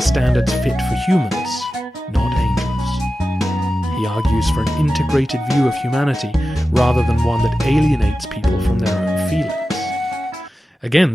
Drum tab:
HH |xxxxxxxxxx|xxxxxxxxxx|xxxxxxxxxx|xxxxxxxxxx|
SD |--o---o---|-oo---o---|-oo-o-o--o|-oo---o---|
BD |oo--------|oo--------|oo--------|o-------o-|

HH |xxxxxxxxxx|
SD |--o---o---|
BD |oo--------|